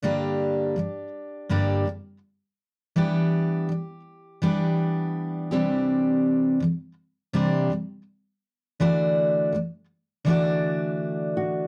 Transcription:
X:1
M:4/4
L:1/8
Q:"Swing 16ths" 1/4=82
K:G
V:1 name="Nylon-string guitar"
z8 | z8 | z8 | z6 z F |]
V:2 name="Steel-string acoustic guitar" clef=bass
[G,,D,G,_B,DG]2 [G,,D,G,] z [G,,D,G,B,DG] G,, z2 | [E,G,B,DG]2 [E,G,] z [E,G,B,DG]3 [C,E,G,CDG]- | [C,E,G,CDG]2 [C,E,G,] z [C,E,G,CDG] [C,E,G,] z2 | [D,E,A,DFd]2 [D,E,A,] z [D,E,A,DFd]4 |]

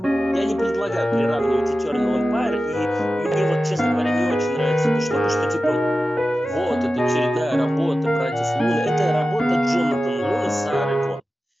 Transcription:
X:1
M:7/8
L:1/16
Q:1/4=112
K:Ebm
V:1 name="Clarinet"
e2 d2 B2 B4 A4 | A4 B2 c4 d3 z | f2 e2 c2 c4 B4 | B4 =B2 d4 ^d3 z |
d2 z2 f2 g2 a2 g4 | f4 d2 d4 c3 z |]
V:2 name="Grand piano"
D4 B4 B,2 A4 | C4 A4 A,2 A4 | C4 A4 B,2 A4 | ^D4 =B4 =B,2 ^G4 |
D4 B4 B,2 A4 | C4 A4 A,2 A4 |]
V:3 name="Bass clarinet" clef=bass
E,,6 B,,4 E,,4 | D,,6 A,,4 E,4 | A,,6 E,4 A,,4 | =B,,6 ^F,,4 B,,4 |
E,6 B,,4 E,4 | D,6 A,,4 D,4 |]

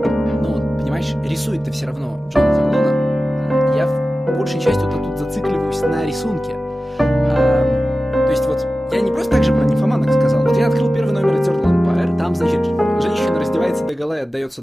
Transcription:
X:1
M:6/8
L:1/8
Q:3/8=52
K:Bbmix
V:1 name="Grand piano"
[B,B]4 z2 | [Dd] [Cc]2 [Cc]2 [=B,=B] | =B2 [G,G] [=B,B]2 z | [Dd] [Cc]2 [Cc]2 [B,B] |
c2 [Cc] [B,B]2 [G,G]- | [G,G]2 [B,B] [A,A] [Cc] [B,B] |]
V:2 name="Grand piano"
[A,CD] z4 z | [^F,C=E] z4 [F,CE] | [G,=B,D] z4 z | [E,B,]6 |
[D,B,C]3 z3 | [G,A,F]3 z3 |]
V:3 name="Upright bass" clef=bass
D,,6 | D,,6 | G,,,6 | C,,6 |
D,,6 | F,,6 |]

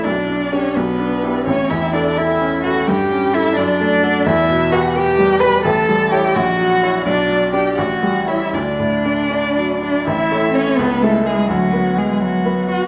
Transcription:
X:1
M:6/8
L:1/8
Q:3/8=85
K:D
V:1 name="Violin"
d2 c B3 | c e d e2 f | g2 e d3 | e2 f g2 b |
a2 g f3 | d2 g f2 e | d4- d d | [K:A] e2 c B A G |
F2 G F2 f |]
V:2 name="Cello"
D2 C B,3 | C E D E2 F | G2 E D3 | E2 F G2 B |
A2 G F3 | D2 G F2 E | D4- D D | [K:A] E2 C B, A, G, |
F,2 G, F,2 F |]
V:3 name="Grand piano"
B,,, D [DG] B,,, D [EG] | A,,, E,, [EA] [EA] C [EA] | G,, C [EA] F,, A, [FA] | E,, B,, [GB] [GB] G, [GB] |
A,,, G, [Ec] ^A,,, F, [Ec] | B,,, F, [Dd] A,,, G, [Ec] | D,, A,, [Dd] [Dd] F, [Dd] | [K:A] A,,, [A,Ec]2 C,, [G,Ee]2 |
D,, [B,FB]3 [B,FB]2 |]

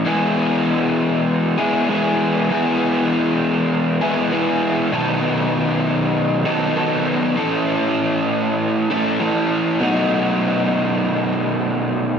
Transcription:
X:1
M:4/4
L:1/8
Q:1/4=98
K:E
V:1 name="Overdriven electric guitar"
[E,G,B,EG]4- [E,G,B,EG] [E,G,B,EG] [E,G,B,EG]2 | [E,G,B,EG]4- [E,G,B,EG] [E,G,B,EG] [E,G,B,EG]2 | [B,,D,F,B,DA]4- [B,,D,F,B,DA] [B,,D,F,B,DA] [B,,D,F,B,DA]2 | [A,,E,A,CEA]4- [A,,E,A,CEA] [A,,E,A,CEA] [A,,E,A,CEA]2 |
[B,,F,A,DF]8 |]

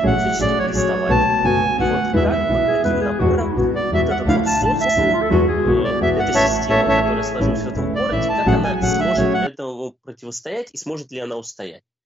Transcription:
X:1
M:3/4
L:1/16
Q:1/4=171
K:A
V:1 name="Bandoneon"
f4 d2 c2 c4 | a4 g4 f4 | e2 e6 z4 | z6 d2 e2 f2 |
=f2 a2 a2 e4 z2 | z6 d2 e2 f2 | [cea]2 z2 [cea]2 [cea]2 z4 | z6 d2 e2 a2 |
f2 g2 f2 e2 c2 f2 |]
V:2 name="Clarinet"
z12 | z12 | z6 G2 B2 G2 | F2 E3 z6 z |
z8 z2 =F A | F2 G3 z6 z | z4 A4 G4 | z12 |
z12 |]
V:3 name="Nylon-string guitar"
[F,A,CG] z3 [F,A,CG]2 z2 [F,A,CG]2 z2 | [B,,D,A,B,F] z3 [B,,D,A,B,F]2 z2 [B,,D,A,B,F]2 z2 | [B,,E,G,B,E] z3 [B,,E,G,B,E]2 z2 [B,,E,G,B,E]2 z2 | [B,,E,G,B,F] z3 [B,,E,G,B,F]2 z2 [B,,E,G,B,F]2 z2 |
[D,=F,A,DE] z3 [D,F,A,DE]2 z2 [D,F,A,DE]2 z2 | [B,,E,G,B,F] z3 [B,,E,G,B,F]2 z2 [B,,E,G,B,F]2 z2 | [E,A,C]2 z2 [E,A,C]2 [E,A,C]2 z4 | [E,A,CE] z3 [E,A,CE]2 z2 [E,A,CE]2 z2 |
[F,A,CG] z3 [F,A,CG]2 z2 [F,A,CG]2 z2 |]
V:4 name="Double bass" clef=bass
A,,,2 z2 A,,,2 z2 A,,,2 z2 | B,,,2 z2 F,,,2 z2 B,,,2 z2 | E,,2 z2 B,,,2 z2 E,,2 z2 | E,,2 z2 B,,,2 z2 E,,2 z2 |
D,,2 z2 A,,,2 z2 D,,2 z2 | E,,2 z2 B,,,2 z2 E,,2 =G,,,2 | A,,,2 z2 A,,,2 A,,,2 z4 | A,,,2 z2 E,,,2 z2 A,,,2 z2 |
A,,,2 z2 A,,,2 z2 A,,,2 z2 |]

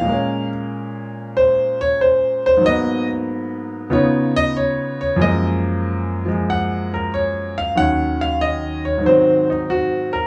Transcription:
X:1
M:4/4
L:1/8
Q:"Swing" 1/4=94
K:Bbdor
V:1 name="Grand piano"
f z3 c d c c | e z3 d e d d | e z3 _g B d f | _g f e d c E _G B |]
V:2 name="Grand piano" clef=bass
[B,,A,B,D]8 | [A,,_G,B,_C]4 [D,CEF]4 | [_G,,F,A,B,]3 [F,A,]4- [F,A,] | [E,,E,_G,D]4 [A,,E,G,C]4 |]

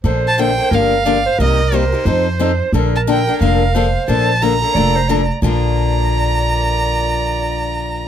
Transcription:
X:1
M:4/4
L:1/16
Q:"Swing" 1/4=178
K:Bb
V:1 name="Violin"
z2 a2 g4 f8 | e4 c8- c2 z2 | z2 a2 g4 f8 | a4 b8- b2 z2 |
b16- | b16 |]
V:2 name="Clarinet"
c8 B4 d2 c2 | B8 c8 | B12 c4- | c4- c z2 z/2 _d/2 =d2 c2 d4 |
d16- | d16 |]
V:3 name="Steel-string acoustic guitar"
[D,F,B,DA]2 z2 [D,F,B,DA] z [B,DA]2 [D,F,B,DG]2 z2 [D,F,B,DG] z3 | [C,G,B,EG]2 z2 [C,G,B,EG] z [B,EG]2 [F,CEA]2 z2 [F,CEA] z3 | [D,F,B,DA]2 z2 [D,F,B,DA] z [B,DA]2 [D,F,B,DA]2 z2 [D,F,B,DA] z3 | [D,F,B,DA]2 z2 [D,F,B,DA] z [B,DA]2 [D,F,B,DA]2 z2 [D,F,B,DA] z3 |
[B,,D,F,B,D]16- | [B,,D,F,B,D]16 |]
V:4 name="Upright bass" clef=bass
B,,,8 G,,,8 | C,,8 F,,8 | B,,,8 F,,,8 | B,,,8 F,,,8 |
B,,,16- | B,,,16 |]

